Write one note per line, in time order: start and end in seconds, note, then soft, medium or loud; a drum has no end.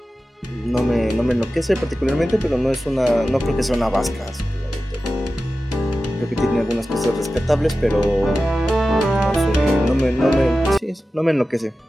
0.43 1.26 C2 medium
0.43 ride soft
0.75 1.25 E3 soft
0.75 1.26 A3 soft
0.75 1.26 D4 soft
0.75 1.26 G4 soft
0.75 hi-hat pedal soft
0.75 ride soft
1.10 hi-hat pedal soft
1.10 ride soft
1.30 1.42 G2 medium
1.30 ride soft
1.42 2.15 C2 medium
1.42 ride soft
1.75 snare soft
1.75 ride soft
1.96 kick soft
2.07 2.27 D3 soft
2.07 2.27 G3 soft
2.07 2.27 C4 soft
2.07 2.28 F4 soft
2.07 hi-hat pedal soft
2.07 ride soft
2.19 2.29 D2 soft
2.29 2.40 A#1 soft
2.29 ride soft
2.40 3.24 G1 medium
2.40 ride soft
2.74 hi-hat pedal soft
2.74 ride soft
3.06 3.25 E3 soft
3.06 3.25 A3 soft
3.06 3.26 D4 soft
3.06 3.26 G4 medium
3.06 hi-hat pedal soft
3.06 ride soft
3.28 3.39 G2 medium
3.28 ride soft
3.39 4.02 E1 medium
3.39 3.59 E3 soft
3.39 3.59 A3 soft
3.39 3.60 D4 soft
3.39 3.60 G4 medium
3.39 ride soft
3.74 hi-hat pedal soft
3.74 ride soft
3.94 4.05 G3 medium
3.94 4.05 C4 soft
3.94 4.05 F4 soft
3.94 4.06 A#4 medium
3.94 ride soft
4.06 4.37 C#2 medium
4.06 ride soft
4.27 ride soft
4.39 5.34 G1 medium
4.39 ride soft
4.73 hi-hat pedal soft
4.73 ride soft
4.94 ride soft
5.04 5.23 G3 soft
5.04 5.23 C4 soft
5.04 5.24 F4 soft
5.04 5.24 A#4 medium
5.04 hi-hat pedal soft
5.04 ride medium
5.26 kick soft
5.26 ride soft
5.37 6.00 C2 medium
5.37 ride soft
5.71 6.21 E3 medium
5.71 6.21 A3 soft
5.71 6.21 D4 soft
5.71 6.22 G4 medium
5.71 hi-hat pedal soft
5.71 ride soft
5.92 ride soft
6.04 6.35 A#1 medium
6.04 ride soft
6.36 7.32 G1 medium
6.36 6.55 E3 medium
6.36 6.56 A3 medium
6.36 6.56 D4 medium
6.36 6.56 G4 medium
6.36 ride soft
6.71 hi-hat pedal soft
6.71 ride soft
6.89 7.33 E3 medium
6.89 7.33 A3 medium
6.89 7.33 D4 soft
6.89 7.34 G4 medium
6.89 ride soft
7.04 hi-hat pedal soft
7.04 ride medium
7.25 ride soft
7.36 8.31 E1 medium
7.36 ride soft
7.69 hi-hat pedal soft
7.69 ride soft
7.89 8.00 E3 medium
7.89 8.01 A3 soft
7.89 8.01 D4 medium
7.89 8.01 G4 medium
7.89 ride soft
8.03 ride soft
8.23 8.34 C2 medium
8.23 8.37 D3 medium
8.23 8.34 E3 soft
8.23 8.34 A3 medium
8.23 8.34 D4 medium
8.23 8.40 D4 medium
8.23 8.34 G4 medium
8.35 8.97 C2 medium
8.35 8.69 E3 medium
8.35 8.72 E4 medium
8.35 ride medium
8.68 9.03 A3 medium
8.68 9.05 A4 medium
8.68 hi-hat pedal soft
8.68 ride medium
8.89 9.00 E3 medium
8.89 9.00 A3 medium
8.89 9.00 D4 medium
8.89 9.01 G4 medium
9.01 9.32 B1 medium
9.01 9.33 G3 medium
9.01 9.35 G4 medium
9.01 hi-hat pedal medium
9.01 ride medium
9.22 ride soft
9.33 10.16 C2 medium
9.33 9.53 E3 medium
9.33 9.54 E4 medium
9.33 ride medium
9.54 9.85 D3 medium
9.54 9.86 D4 medium
9.54 kick medium
9.54 ride medium
9.66 9.85 G3 medium
9.66 9.86 C4 medium
9.66 9.86 F4 medium
9.66 9.86 A#4 medium
9.66 hi-hat pedal medium
9.87 ride soft
9.99 ride soft
10.18 10.30 D3 medium
10.18 10.63 E3 medium
10.18 10.31 G3 medium
10.18 10.31 C4 medium
10.18 10.63 E4 medium
10.18 10.31 F4 medium
10.18 muted upright bass stroke soft
10.32 10.78 C2 medium
10.32 ride soft
10.63 10.78 E3 soft
10.63 10.78 G3 medium
10.63 10.78 A3 soft
10.63 10.78 D4 soft
10.63 10.78 G4 soft
10.63 10.78 G4 medium
10.63 hi-hat pedal soft
10.63 ride medium